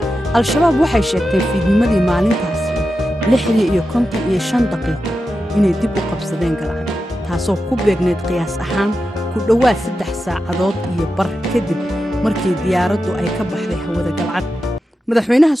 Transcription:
Already playing: G#3
0.02 C2 C3 A#3 D#4 G4 A#4 C5, kick, closed hi-hat
0.25 G1 D#4 G4 A#4 D#5, kick, snare, closed hi-hat
0.47 A#1 A#3 D#4 G4 A#4 C5, finger snap, snare, closed hi-hat
0.59 snare
0.70 D#4 G4 A#4 C5, closed hi-hat
0.82 C2
0.93 D#4 G4 A#4 D#5, kick, closed hi-hat
1.16 D#2 D#4 G4 A#4 C5, closed hi-hat
1.27 C2
1.38 C2 A#3 D#4 G4 A#4 C5, finger snap, snare, closed hi-hat
1.61 E2 D#4 G4 A#4 C5, kick, closed hi-hat
1.65 C5
1.85 D#2 D#3 D#4 G4 A#4 D5 D#5, kick, closed hi-hat
2.08 D2 D#4 G4 A#4 D5, kick, snare, closed hi-hat
2.30 A#3 D4 D#4 G4 A#4 D5 D#5, finger snap, snare, closed hi-hat
2.42 muted fingered electric bass stroke, snare
2.53 D#2 D#4 G4 A#4 D5, closed hi-hat
2.66 snare
2.76 D#4 G4 A#4 D5, kick, closed hi-hat
2.99 C2 D#4 G4 A#4 D5, kick, closed hi-hat
3.11 D2
3.21 A#3 D4 D#4 G4 A#4 D5, finger snap
3.33 snare
3.45 E2 D#4 G4 A#4 D5, snare
3.57 snare
3.67 D#2 D#3 G3 A#3 D#4 G4 A#4 D#5, kick, crash
3.90 G3 D#4 G4 A#4 C5, closed hi-hat
4.01 C2
4.12 A#1 A#3 D#4 G4 A#4 D#5, finger snap, snare, closed hi-hat
4.35 D#3 C4 D#4 G4 A#4 D#5, closed hi-hat
4.48 snare
4.58 D#3 G3 A#3 D#4 G4 A#4 D#5, kick, closed hi-hat
4.81 A#1 C4 D#4 G4 A#4 F5, kick, closed hi-hat
5.04 A#3 D#4 G4 A#4 D#5, finger snap, snare, closed hi-hat
5.27 D2 G#3 D#4 G4 A#4 D#5, closed hi-hat
5.39 E2
5.50 D#2 D#3 G3 D#4 F4 G4 A#4 D#5, closed hi-hat
5.73 D#4 G4 A#4 D#5, snare, closed hi-hat
5.84 C2
5.95 A#1 A#3 D#4 G4 A#4 D#5, finger snap, snare, closed hi-hat
6.07 snare
6.18 D#3 G3 D#4 G4 A#4 D#5, closed hi-hat
6.31 snare
6.41 A#3 D#4 G4 A#4 D#5, kick, closed hi-hat
6.53 muted fingered electric bass stroke
6.64 D#2 D#4 G4 A#4 D#5, kick, closed hi-hat
6.86 A#3 D#4 G4 A#4 D#5, finger snap, snare, closed hi-hat
7.09 G2 D#4 G4 A#4 D#5, kick, closed hi-hat
7.21 D#2
7.31 F2 C3 F3 G#3 C4 F4 G#4 C5, kick, closed hi-hat
7.56 C4 F4 G#4 C5, closed hi-hat
7.66 D2
7.77 C2 G#3 C4 F4 G#4 D5, finger snap, snare, closed hi-hat
8.01 C4 F4 G#4 D#5, closed hi-hat
8.12 F2
8.24 F3 C4 F4 G#4 C5, kick, closed hi-hat
8.47 C2 C4 F4 G#4 C5, kick, closed hi-hat
8.70 G#3 C4 F4 G#4 C5, finger snap, snare, closed hi-hat
8.92 D#2 C4 F4 G#4 C5, closed hi-hat
9.03 F#2
9.14 F2 C4 F4 G4 G#4 C5, closed hi-hat
9.39 C4 F4 G#4 C5, closed hi-hat
9.49 D2
9.61 C2 G#3 C4 F4 G#4 C5, finger snap, snare, closed hi-hat
9.73 snare
9.83 F3 C4 F4 G#4 C5, closed hi-hat
9.97 snare
10.07 C4 F4 G#4 C5, kick, closed hi-hat
10.18 muted fingered electric bass stroke
10.30 F2 C4 F4 G#4 C5, kick, closed hi-hat
10.52 G#3 C4 F4 G#4 C5, finger snap, snare
10.69 snare
10.74 G#2 C4 F4 G#4 C5
10.84 G2, floor tom
10.98 F#2 D3 F#3 A3 D4 F#4 A4 D5, kick, closed hi-hat
11.21 A3 D4 F#4 A4 D5, snare, closed hi-hat
11.32 D2
11.43 A1 A3 C#4 D4 F#4 A4 D5, finger snap, snare, closed hi-hat
11.67 F#3 D4 F#4 A4 D5, closed hi-hat
11.79 snare
11.89 F#3 D4 F#4 A4 B4, kick, closed hi-hat
12.11 A1 D4 F#4 A4 C#5, kick, closed hi-hat
12.34 A3 C#4 D4 F#4 A4 C#5, finger snap, snare, closed hi-hat
12.57 D2 B3 D4 F#4 A4 D5, closed hi-hat
12.68 G2
12.80 F#2 A3 D4 F#4 A4 D5, closed hi-hat
13.03 D4 F#4 A4 D5, closed hi-hat
13.13 D2
13.25 A1 A3 D4 F#4 A4 D5, finger snap, snare, closed hi-hat
13.48 F#3 A3 D4 F#4 A4 D5, closed hi-hat
13.61 snare
13.70 D4 F#4 A4 D5, kick, closed hi-hat
13.83 muted fingered electric bass stroke
13.94 F#2 D4 F#4 A4 D5, kick, closed hi-hat
14.17 A3 D4 F#4 A4 D5, finger snap, snare, closed hi-hat
14.39 A2 D4 F#4 A4 D5, kick, closed hi-hat
14.52 B1
14.63 A#1 A#2 F3 A#3 D4 F4 A#4 D5, kick, closed hi-hat

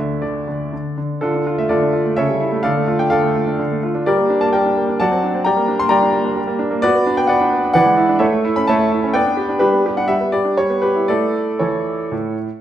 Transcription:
Already playing: D2 D3 D4 A4 E5
0.22 D3 D5
0.48 D3
0.73 D3
0.98 D3
1.21 D3 D4 F4 A4
1.35 D4
1.47 F4
1.58 A3 E5
1.69 D3 F4 A4 D5
1.83 D4
1.93 F4
2.06 A3
2.16 C#3 A4 C#5 E5
2.29 G3
2.41 E4
2.52 A3
2.63 D3 A4 D5 F5
2.77 A3
2.88 F4
2.99 D4 G5
3.10 D3 A4 D5 F5
3.24 A3
3.36 F4
3.47 D4
3.59 D3
3.72 A3
3.83 F4
3.95 D4
4.06 G3 G4 A#4 D5
4.19 A#3
4.30 D4
4.41 A#3 A5
4.53 G3 A#4 D5 G5
4.66 D4
4.77 A#3
4.89 D4
5.00 F#3 D5 F#5 A5
5.11 C4
5.23 D4
5.35 C4
5.45 G3 D5 G5 A#5
5.57 A#3
5.68 D4
5.79 A#3 C6
5.89 G3 D5 G5 A#5
6.02 D4
6.13 A#3
6.25 D4
6.36 G3
6.47 A#3
6.59 D4
6.71 A#3
6.82 B3 F#4 B4 D5
6.95 B3
7.07 D4
7.17 B3 G5
7.27 B3 B4 D5 F#5
7.41 D4
7.52 B3
7.64 D4
7.73 E3 B4 D5 F#5
7.86 G#3
7.97 E4
8.09 D4
8.19 A3 A4 C#5 E5
8.33 A3
8.45 E4
8.56 C#4 B5
8.67 A3 C#5 E5 A5
8.79 A3
8.92 E4
9.04 C#4
9.14 B3 B4 D5 G5
9.26 D4
9.37 G4
9.49 D4
9.59 G3 D4 G4 B4
9.73 B3
9.86 G4
9.97 D4 F#5
10.08 G3 E5
10.21 B3
10.32 G4 D5
10.45 D4
10.57 G3 C#5
10.70 B3
10.82 G4 B4
10.95 E4
11.08 A3 E4 A4 D5
11.59 E3 E4 A4 C#5
12.12 A2

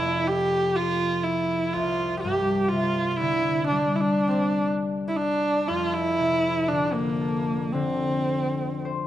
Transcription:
Already playing: F2 C3 A3 E4
0.27 G4
0.76 F4
1.23 E4
1.73 C2 F4
2.21 G2 G4
2.64 G4
2.69 C3 F4
3.11 F4
3.17 D3 E4
3.67 D4
3.71 G3
3.96 E4
4.00 D4
4.28 C4 D4
5.08 E4
5.17 D4
5.68 F2 F4
5.93 E4
6.20 C3
6.68 D3 D4
6.93 A#3
7.21 A4
7.72 D3 C4
8.85 C5

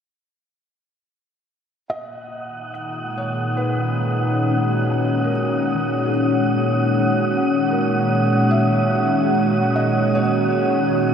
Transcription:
1.90 A#2 D#5 F#5 D#6
2.39 D#3
2.69 G#3
3.18 C#5
3.55 C#4 B4
4.05 F#4
4.51 C#4
4.90 G#5
5.24 A#4
5.58 D#6
5.75 D#3
6.05 G#4
7.71 A#4
8.51 E5
9.76 D#5
10.15 C#5

